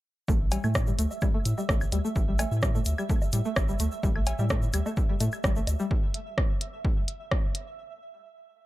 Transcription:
0.28 0.58 A1 loud
0.28 0.32 A3 medium
0.28 7.79 E5 medium
0.28 kick loud
0.28 low woodblock soft
0.28 shaker medium
0.52 0.58 G3 medium
0.52 closed hi-hat medium
0.52 cowbell medium
0.52 shaker medium
0.64 0.93 A2 medium
0.64 0.67 A3 medium
0.64 high woodblock medium
0.64 shaker soft
0.74 kick loud
0.74 cross-stick loud
0.74 low woodblock medium
0.74 shaker medium
0.87 0.93 G3 medium
0.87 shaker soft
0.99 1.07 D2 loud
0.99 1.02 A3 medium
0.99 closed hi-hat medium
0.99 shaker medium
1.11 low woodblock soft
1.11 shaker soft
1.21 1.28 G3 medium
1.21 kick loud
1.21 high woodblock medium
1.21 shaker medium
1.34 1.38 A3 medium
1.45 1.54 A2 loud
1.45 closed hi-hat medium
1.45 shaker loud
1.58 1.63 G3 medium
1.58 low woodblock medium
1.58 shaker soft
1.69 1.85 A1 medium
1.69 1.73 A3 medium
1.69 kick loud
1.69 cross-stick loud
1.69 shaker medium
1.81 high woodblock medium
1.81 shaker soft
1.92 2.01 D2 loud
1.92 1.98 G3 medium
1.92 closed hi-hat medium
1.92 low woodblock soft
1.92 shaker medium
2.05 2.08 A3 medium
2.05 shaker soft
2.16 2.45 A1 loud
2.16 kick loud
2.16 shaker soft
2.28 2.34 G3 medium
2.39 2.43 A3 medium
2.39 closed hi-hat medium
2.39 cowbell medium
2.39 high woodblock medium
2.39 low woodblock medium
2.39 shaker loud
2.51 2.80 A2 medium
2.51 shaker soft
2.62 2.69 G3 medium
2.62 kick loud
2.62 cross-stick loud
2.62 shaker medium
2.75 2.78 A3 medium
2.75 low woodblock soft
2.75 shaker soft
2.85 2.94 D2 loud
2.85 closed hi-hat medium
2.85 shaker loud
2.98 3.04 G3 medium
2.98 high woodblock medium
2.98 shaker soft
3.10 3.13 A3 medium
3.10 kick loud
3.10 shaker medium
3.22 low woodblock medium
3.22 shaker soft
3.32 3.41 A2 loud
3.32 3.39 G3 medium
3.32 closed hi-hat loud
3.32 shaker loud
3.45 3.49 A3 medium
3.45 shaker soft
3.56 3.73 A1 medium
3.56 kick loud
3.56 cross-stick loud
3.56 high woodblock medium
3.56 low woodblock soft
3.56 shaker medium
3.69 3.74 G3 medium
3.69 shaker soft
3.79 3.88 D2 loud
3.79 3.83 A3 medium
3.79 closed hi-hat loud
3.79 shaker loud
3.92 shaker soft
4.03 4.33 A1 loud
4.03 4.09 G3 medium
4.03 kick loud
4.03 low woodblock medium
4.03 shaker medium
4.16 4.19 A3 medium
4.16 high woodblock medium
4.26 closed hi-hat loud
4.26 cowbell medium
4.26 shaker medium
4.39 4.68 A2 medium
4.39 4.45 G3 medium
4.39 low woodblock soft
4.39 shaker soft
4.50 4.54 A3 medium
4.50 kick loud
4.50 cross-stick loud
4.50 shaker medium
4.62 shaker soft
4.73 4.82 D2 loud
4.73 4.80 G3 medium
4.73 closed hi-hat medium
4.73 high woodblock medium
4.73 shaker loud
4.86 4.89 A3 medium
4.86 low woodblock medium
4.86 shaker soft
4.97 kick loud
4.97 shaker soft
5.09 5.15 G3 medium
5.20 5.29 A2 loud
5.20 5.24 A3 medium
5.20 closed hi-hat loud
5.20 low woodblock soft
5.20 shaker medium
5.32 high woodblock medium
5.32 shaker soft
5.44 5.60 A1 medium
5.44 5.50 G3 medium
5.44 kick loud
5.44 cross-stick loud
5.44 shaker medium
5.56 5.59 A3 medium
5.56 shaker soft
5.67 5.76 D2 loud
5.67 closed hi-hat loud
5.67 low woodblock medium
5.67 shaker medium
5.80 5.85 G3 medium
5.80 shaker soft
5.91 kick loud
6.14 closed hi-hat medium
6.38 kick loud
6.38 cross-stick medium
6.61 closed hi-hat loud
6.85 kick loud
7.08 closed hi-hat medium
7.31 kick loud
7.31 cross-stick medium
7.55 closed hi-hat loud

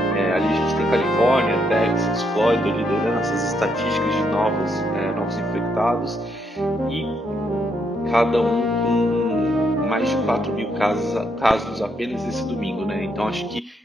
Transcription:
0.00 0.34 A#1 medium
0.00 0.34 G#3 medium
0.00 0.36 D4 medium
0.00 0.33 F4 medium
0.00 0.13 C5 loud
0.12 0.34 D5 loud
0.34 1.01 D#2 medium
0.34 1.05 G3 medium
0.34 1.01 D#4 medium
0.34 0.80 D#4 loud
0.34 1.03 G4 medium
0.79 1.04 A#4 loud
1.02 1.69 G#1 medium
1.02 1.70 F3 medium
1.02 1.73 F4 loud
1.02 1.71 G#4 medium
1.02 1.49 C5 loud
1.48 1.70 A#4 loud
1.69 2.15 A#1 medium
1.69 2.77 F3 medium
1.69 2.16 D4 loud
1.69 2.14 F4 medium
1.69 1.93 G#4 loud
1.93 2.18 F4 loud
2.17 2.38 G4 loud
2.38 3.09 G#1 medium
2.38 3.08 C4 medium
2.38 3.02 D4 medium
2.38 2.61 F4 loud
2.61 2.71 F4 loud
2.84 3.05 G4 loud
3.04 3.75 A#1 medium
3.04 3.71 D3 medium
3.04 3.74 A#3 medium
3.04 3.72 D4 medium
3.04 3.50 F4 loud
3.52 3.74 A#4 loud
3.73 4.47 G1 medium
3.73 4.45 A#3 medium
3.73 4.39 D#4 medium
3.73 4.45 D#4 medium
3.73 4.22 C5 loud
4.21 4.45 A#4 loud
4.43 5.17 G#1 medium
4.43 5.14 F3 medium
4.43 5.13 C4 medium
4.43 5.15 D#4 medium
4.43 4.92 G#4 loud
4.91 5.14 G4 medium
5.13 6.33 A#1 medium
5.13 6.30 F3 medium
5.13 6.32 D4 medium
5.13 6.18 D4 medium
5.13 5.84 F4 medium
6.56 7.14 D#2 medium
6.56 6.78 G3 medium
6.56 6.77 G4 medium
6.78 6.87 D#3 medium
6.78 6.89 C4 medium
6.78 6.88 A#4 medium
6.78 6.89 C5 medium
7.02 7.10 D#3 medium
7.02 7.13 A#3 medium
7.02 7.26 A#4 medium
7.02 7.11 A#4 medium
7.25 7.84 D2 medium
7.25 7.50 G#3 medium
7.25 7.50 G#4 medium
7.48 7.56 F3 medium
7.48 7.72 G3 medium
7.48 7.74 G4 medium
7.48 7.58 A#4 medium
7.71 7.80 F3 medium
7.71 7.97 F3 medium
7.71 7.95 F4 medium
7.71 7.80 A#4 medium
7.95 8.52 D#2 medium
7.95 9.30 A#3 loud
7.95 9.28 A#4 medium
8.17 8.26 D#3 medium
8.17 8.28 G4 medium
8.39 8.48 D#3 medium
8.39 8.49 G4 medium
8.64 9.20 A#1 medium
8.84 8.93 D#3 medium
8.84 8.94 G4 medium
9.07 9.16 D#3 medium
9.07 9.17 G4 medium
9.31 9.88 C2 medium
9.31 9.75 D#4 loud
9.31 9.76 D#5 medium
9.52 9.61 D#3 medium
9.52 9.62 G4 medium
9.75 9.84 D#3 medium
9.75 9.87 D4 medium
9.75 9.85 G4 medium
9.75 9.99 D5 medium
9.99 10.58 G1 medium
9.99 10.24 C4 medium
9.99 10.22 C5 medium
10.21 10.30 D#3 medium
10.21 10.45 G#3 medium
10.21 10.31 G4 medium
10.21 10.45 G#4 medium
10.45 10.53 D#3 soft
10.45 10.68 G3 medium
10.45 10.56 G4 medium
10.45 10.54 G4 soft
10.69 11.29 A#1 medium
10.69 11.39 A#3 medium
10.69 11.39 A#4 medium
10.91 11.00 D3 soft
10.91 11.02 A#4 soft
11.16 11.25 D3 soft
11.16 11.25 A#4 soft
11.39 11.99 F1 medium
11.39 11.64 D3 medium
11.63 11.87 G3 medium
11.63 11.72 A#4 soft
11.86 12.10 F3 soft
11.86 11.95 A#4 soft
12.10 12.68 D#2 medium
12.10 12.34 G3 medium
12.10 12.32 G4 medium
12.32 12.41 D#3 medium
12.32 12.57 C4 medium
12.32 12.42 A#4 medium
12.32 12.43 C5 medium
12.55 12.64 D#3 soft
12.55 12.80 A#3 medium
12.55 12.79 A#4 medium
12.55 12.65 A#4 soft
12.78 13.39 D2 medium
12.78 13.04 G#3 medium
12.78 13.01 G#4 medium
13.02 13.11 F3 soft
13.02 13.27 G3 medium
13.02 13.13 G4 medium
13.02 13.12 A#4 soft
13.25 13.34 F3 soft
13.25 13.50 F3 medium
13.25 13.50 F4 medium
13.25 13.35 A#4 soft
13.48 13.59 D#2 medium
13.48 13.59 A#3 medium
13.48 13.59 A#4 medium

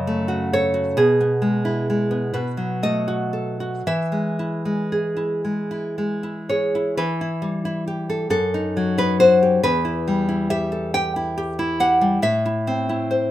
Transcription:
0.00 0.94 F#2 medium
0.00 0.98 C#3 soft
0.00 0.48 D#5 medium
0.07 0.97 A3 medium
0.28 0.53 F#4 medium
0.53 0.97 A4 medium
0.53 0.96 C#5 medium
0.74 0.97 F#4 soft
0.97 2.32 B2 medium
0.97 2.33 G#4 medium
1.21 2.10 B3 soft
1.42 1.89 G#3 soft
1.65 2.33 E4 medium
1.90 2.36 G#3 soft
2.11 2.35 B3 soft
2.34 3.82 B2 medium
2.34 2.81 B4 medium
2.57 3.85 F#3 soft
2.83 3.86 A3 soft
2.83 3.82 D#5 medium
3.08 3.59 F#4 soft
3.33 3.86 A4 soft
3.60 3.87 F#4 soft
3.87 6.96 E3 medium
3.87 5.41 E5 medium
4.12 4.64 G#3 soft
4.39 5.15 E4 soft
4.65 5.43 G#3 soft
4.92 6.49 G#4 soft
5.16 5.70 E4 soft
5.45 5.97 G#3 soft
5.71 6.22 E4 soft
5.98 7.00 G#3 soft
6.23 6.74 E4 soft
6.49 7.00 G#4 soft
6.49 6.97 C#5 medium
6.75 6.99 E4 soft
6.97 8.28 E3 medium
6.97 8.09 B4 medium
7.21 7.64 E4 medium
7.42 8.32 G3 medium
7.65 7.87 E4 medium
7.88 8.32 G4 medium
8.10 8.29 A4 medium
8.30 9.58 F#2 medium
8.30 8.94 A4 medium
8.54 8.96 D#4 medium
8.77 9.64 F#3 medium
8.98 9.64 D#4 medium
8.98 9.19 B4 medium
9.20 9.42 F#4 medium
9.20 9.62 C5 medium
9.43 9.64 G4 medium
9.63 12.19 E2 medium
9.63 10.48 B4 loud
9.85 10.27 E4 soft
10.08 11.37 G3 medium
10.29 10.71 E4 medium
10.50 10.93 G4 medium
10.50 10.92 E5 medium
10.72 12.01 A4 soft
10.94 11.36 G4 medium
10.94 11.16 G5 medium
11.16 11.58 E4 medium
11.38 11.79 G4 medium
11.59 12.23 E4 medium
11.80 12.23 G4 medium
11.80 12.21 F#5 medium
12.01 12.22 G3 medium
12.22 13.31 A2 medium
12.22 13.31 E5 medium
12.46 12.88 E4 medium
12.67 13.31 C4 medium
12.89 13.31 E4 medium
13.11 13.31 C5 medium

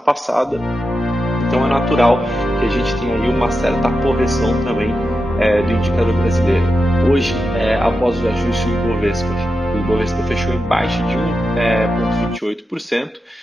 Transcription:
0.45 2.11 A#1 soft
0.45 2.11 A#2 soft
0.45 2.11 F3 soft
0.45 2.11 A#3 soft
0.45 2.10 D4 soft
0.45 0.81 A#4 medium
0.88 1.70 C5 medium
1.72 2.08 D5 medium
2.14 2.95 G1 medium
2.14 2.95 G2 medium
2.14 2.95 G3 soft
2.14 2.95 A#3 soft
2.14 2.95 D4 soft
2.14 2.95 C5 loud
2.98 4.62 D#1 medium
2.98 4.62 D#2 medium
2.98 4.62 G3 soft
2.98 4.62 A#3 soft
2.98 4.62 C4 soft
2.98 3.79 A#4 medium
3.82 5.03 G4 medium
4.66 5.45 E1 medium
4.66 5.45 E2 medium
4.66 5.45 G3 medium
4.66 5.45 A#3 medium
4.66 5.45 C4 medium
5.47 7.10 F1 medium
5.47 7.10 F2 medium
5.47 7.10 F3 soft
5.47 7.10 C4 medium
5.47 5.82 A4 loud
5.88 6.69 A#4 medium
6.71 7.07 C5 loud
7.14 7.98 G1 medium
7.14 7.98 G2 medium
7.14 7.98 A#3 soft
7.14 7.98 D#4 soft
7.14 7.98 A#4 medium
8.01 10.57 F1 soft
8.01 10.57 F2 soft
8.01 10.57 F3 soft
8.01 10.57 C4 soft
8.01 10.57 F4 soft
8.01 8.85 A#4 medium
8.87 10.13 A4 medium
10.60 12.27 A#1 medium
10.60 12.27 A#2 soft
10.60 12.27 F3 soft
10.60 12.26 A#3 soft
10.60 12.27 D4 soft
10.60 10.97 A#4 medium
11.02 11.86 C5 medium
11.88 12.24 D5 medium
12.31 12.39 G1 medium
12.31 12.39 G2 medium
12.31 12.39 G3 soft
12.31 12.39 A#3 soft
12.31 12.39 D4 soft
12.31 12.39 C5 medium

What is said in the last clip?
passada. Então é natural que a gente tenha aí uma certa correção também é, do indicador brasileiro. Hoje, é, após o ajuste do Ibovespa, o Ibovespa fechou em baixo de 1,28%,